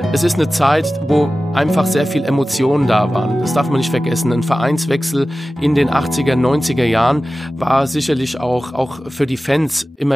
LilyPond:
\new Staff \with { instrumentName = "Nylon-string guitar" } { \time 3/4 \key e \major \tempo 4 = 86 << { dis''4. cis''8 gis'4 | cis''4. a'8 gis'8 fis'16 dis'16 | e'2 r4 | <e, gis b e' gis'>2.~ |
<e, gis b e' gis'>2. | } \\ { <gis, e b>2 <gis, e b>4 | <a, fis e'>2 <b, fis dis'>4 | <e gis b>2. | r2. |
r2. | } >> }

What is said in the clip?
Es ist eine Zeit, wo einfach sehr viel Emotionen da waren. Das darf man nicht vergessen. Ein Vereinswechsel in den 80er, 90er Jahren war sicherlich auch, auch für die Fans immer